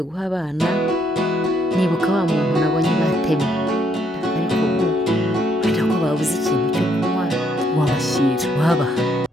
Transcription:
0.60 E3 G#3 B3 E4 F#4
0.88 B3 E4 F#4
1.16 E3 G#3 B3 E4 F#4
1.44 B3 E4 F#4
1.71 G#3 B3 E4 F#4
2.00 B3 E4 F#4
2.28 E3 G#3 B3 E4 F#4
2.55 B3 E4 F#4
2.83 F#2 C#3 F#3 A3 C#4 F#4
3.12 F#3 A3 C#4 F#4
3.40 F#2 C#3 F#3 A3 C#4 F#4
3.67 F#3 A3 C#4 F#4
3.94 F#3 A3 C#4 F#4
4.23 F#3 A3 C#4 F#4
4.49 F#2 C#3 F#3 A3 C#4 F#4
4.79 F#3 A3 C#4 F#4
5.06 A2 E3 F#3 A3 C#4 F#4
5.34 F#3 A3 C#4 F#4
5.63 A2 E3 F#3 A3 C#4 F#4
5.90 F#3 A3 C#4 F#4
6.16 F#3 A3 C#4 F#4
6.45 F#3 A3 C#4 F#4
6.73 A2 E3 F#3 A3 C#4 F#4
7.02 F#3 A3 C#4 F#4
7.30 B2 D#3 F#3 B3 C#4 F#4
7.57 F#3 B3 C#4 F#4
7.87 B2 D#3 F#3 B3 C#4 F#4
8.15 F#3 B3 C#4 F#4
8.42 F#3 B3 C#4 F#4
8.70 F#3 B3 C#4 F#4
8.96 B2 D#3 F#3 B3 C#4 F#4

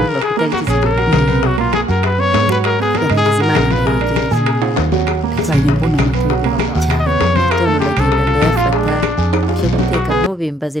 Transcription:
Already playing: B4
0.09 A#4
0.21 G#4, high bongo, high conga, high timbale, long guiro
0.37 A#3 A#4, high conga
0.52 F#4, high bongo, high conga, high timbale, low timbale, short guiro
0.67 A#1 C#4 G#4 C#5, high conga, high timbale, short guiro
0.82 A#4, high bongo, high conga, long guiro
0.98 F#4 F#5, high conga, high timbale
1.12 B1, high bongo, low bongo, high conga, high timbale, low timbale, short guiro
1.28 B3 B4, high conga, high timbale, short guiro
1.42 F#3 F#4, high bongo, high conga, long guiro
1.57 A#3 F4 A#4, high conga, high timbale
1.73 G#4, high bongo, high conga, high timbale, low timbale, short guiro
1.88 F#2 F#4 A#4 F#5, high bongo, high conga, short guiro
2.03 B4, high bongo, high conga, high timbale, long guiro
2.18 B3 B4 C#5, high bongo, high conga
2.33 G#2, high bongo, low bongo, high conga, high timbale, low timbale, short guiro
2.47 F#3 F#4, high bongo, high conga, high timbale, short guiro
2.52 B4
2.64 A#4, high bongo, high timbale, long guiro
2.79 B3 G#4 B4, high conga
2.94 A#4, high bongo, high conga, high timbale, low timbale, short guiro
3.10 G#2 D#4 D#5, high conga, high timbale, short guiro
3.17 G#4
3.25 high bongo, high conga, long guiro
3.40 F#4 A#4 F#5, high conga, high timbale
3.55 A#1, high bongo, low bongo, high conga, high timbale, low timbale, short guiro
3.70 F4 B4 F5, high conga, high timbale, short guiro
3.86 G#3 G#4 A#4, high bongo, high conga, long guiro
4.01 D4 D5, high conga, high timbale
4.16 high bongo, high conga, high timbale, low timbale, short guiro
4.31 A#2 G#4 G#5, high bongo, high conga, short guiro
4.46 high bongo, high conga, high timbale, long guiro
4.62 F4 F5, high bongo, high conga, high timbale
4.76 D#2, high bongo, low bongo, high conga, high timbale, short guiro
4.92 F#3 F#4, high bongo, high conga, low timbale, short guiro
5.07 high bongo, high conga, high timbale, long guiro, claves
5.23 A#3 A#4, high conga
5.37 high bongo, high conga, high timbale, low timbale, short guiro
5.52 A#1 C#4 C#5, high conga, high timbale, short guiro, claves
5.67 high bongo, high conga, long guiro
5.83 F#4 F#5, high conga, high timbale
5.98 B1, high bongo, low bongo, high conga, high timbale, low timbale, short guiro, claves
6.13 B3 B4, high conga, high timbale, short guiro
6.29 F#3 F#4, high bongo, high conga, long guiro
6.44 A#3 A#4, high conga, high timbale
6.59 high bongo, high conga, high timbale, low timbale, short guiro, claves
6.75 D#2 F#4 F#5, high bongo, high conga, short guiro
6.89 high bongo, high conga, high timbale, long guiro, claves
6.99 D#5
7.05 B3 B4 C#5, high bongo, high conga
7.20 F2, high bongo, low bongo, high conga, high timbale, low timbale, short guiro
7.36 F3 F4 C5, high bongo, high conga, high timbale, short guiro
7.51 A#4, high bongo, high conga, high timbale, long guiro, claves
7.65 A3 A4, high conga
7.80 G4, high bongo, high conga, high timbale, low timbale, short guiro
7.97 C2 C4 A4 C5, high conga, high timbale, short guiro, claves
8.11 high bongo, high conga, long guiro
8.27 F4 F5, high conga, high timbale
8.42 A#1, high bongo, low bongo, high conga, high timbale, low timbale, short guiro, claves
8.56 F4 F5, high conga, high timbale, short guiro
8.70 G#3 D4 G#4, high bongo, high conga, long guiro
8.87 D4 D5, high conga, high timbale
9.02 high bongo, high conga, high timbale, low timbale, short guiro, claves
9.17 F2 G#4 G#5, high bongo, high conga, short guiro
9.33 high bongo, high conga, high timbale, long guiro, claves
9.43 high timbale
9.48 F4 F5, high bongo, high conga
9.59 high bongo, short guiro
9.63 B1, high conga
9.73 low timbale
9.78 F#3 F#4, low bongo, high conga, short guiro
9.83 low timbale
9.93 F#4, high bongo, high timbale, long guiro, claves
10.09 B3 G#4 B4 B5, high bongo, high conga

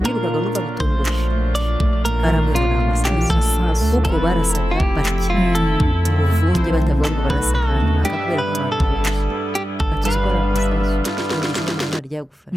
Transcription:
Already playing: F#3 A#3 D#4
0.03 A#2 D3 A#3 D4 F4 A#4, closed hi-hat
0.55 D4, closed hi-hat
0.80 A#1 A3 C5, kick
1.05 D4, clap, closed hi-hat
1.30 A3
1.55 D4 D5, closed hi-hat
1.80 A#1 A3, kick
2.05 A#2 A#4, closed hi-hat
2.30 A3
2.53 A#2 A#3 D4 F4, closed hi-hat
2.80 A3
3.05 D4 G4, clap, closed hi-hat
3.30 A#1 A3 A4, kick, cross-stick
3.55 D4
3.80 D2 A3
4.03 F1 F2 F3 C4 E4 A4 B4, kick, closed hi-hat
4.30 A3
4.55 C4 A4, closed hi-hat
4.71 G4
4.80 F1 A3, kick
5.05 C4, clap, closed hi-hat
5.30 A3 F4
5.55 C4 A4, closed hi-hat
5.80 F2 A3, kick
6.05 F2, closed hi-hat
6.30 A3
6.53 B1 F3 C4 E4 C5, kick, closed hi-hat
6.80 A3
7.03 A1 B2 D#3 B3 D#4 F#4 A4, clap, closed hi-hat
7.30 B1 A3 B4, kick, cross-stick
7.55 D#4 A4
7.80 D#2 A3
8.03 G2 D3 G3 D4 E4 G4 B4 D#5, closed hi-hat
8.13 E5
8.30 B3
8.38 B4
8.55 D4, closed hi-hat
8.72 A4
8.80 G1 B3, kick
9.05 D4, clap, closed hi-hat
9.30 B3
9.55 D4 G4, closed hi-hat
9.80 G1 B3 A4, kick
10.03 G2 G3 D4 F4 B4 F5, closed hi-hat
10.30 B3
10.53 G3 D4 B4 E5, closed hi-hat
10.80 B3
11.05 D4, snare, closed hi-hat
11.18 snare
11.30 B3, snare
11.43 snare
11.55 D4, snare
11.68 snare
11.80 B3, snare
11.93 snare

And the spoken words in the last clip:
nirukaga numvaga utuntu ngo barambwiye ngo ni amasasu. kuko barasaga batya. Mm. mu ruvunge batavuga ngo barasa kanaka kubera ko abantu benshi. Batuzi ko ari amasasu batuhogeza imana ntaryagufasha